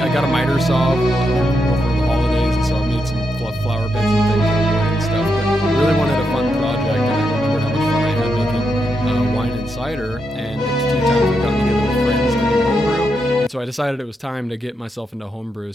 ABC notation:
X:1
M:4/4
L:1/16
Q:1/4=71
K:G#m
V:1 name="Violin section"
d16- | d8 d8- | d16 | e16 |]
V:2 name="Viola section"
D2 E2 F2 C2 D6 z2 | z2 G2 E2 D E =G2 E2 D B, C2 | B, D C2 D2 A,2 B,6 z2 | z2 B2 A F G2 B2 A2 G2 B2 |]
V:3 name="Violin section"
D2 E2 F2 C2 D6 z2 | z2 G2 E2 D E =G2 E2 D B, C2 | B, D C2 D2 A,2 B,6 z2 | z2 B2 A F G2 B2 A2 G2 B2 |]
V:4 name="Cello section" clef=bass
D,2 E,2 F,2 C,2 D,6 z2 | z2 G,2 E,2 D, E, =G,2 E,2 D, B,, C,2 | B,, D, C,2 D,2 A,,2 B,,6 z2 | z2 B,2 A, F, G,2 B,2 A,2 G,2 B,2 |]
V:5 name="Double bass section" clef=bass
B,,,16 | G,,,8 =G,,,8 | G,,,16 | C,,16 |]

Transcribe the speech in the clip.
I got a miter saw over over over the holidays, and so I made some flower beds and things out of wood and stuff. But really wanted a fun project, and I remembered how much fun I had making uh, wine and cider, and the few times I've gotten together with friends to do homebrew. And so I decided it was time to get myself into homebrew.